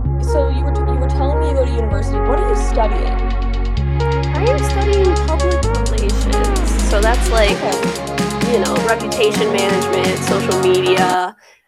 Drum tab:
HH |x-xxxxxxxxxxxxxx|x-xxxxxxxxxxxxxx|x-xxxxxxxxxxxxxx|xxxxxxxxxxxxxxxx|
SD |----------------|----------------|----------------|----------------|

HH |x-oxxxoxxxoxxxox|x-oxxxoxxxoxxxox|
SD |o--o--o-o--o----|o--o--o-o-----o-|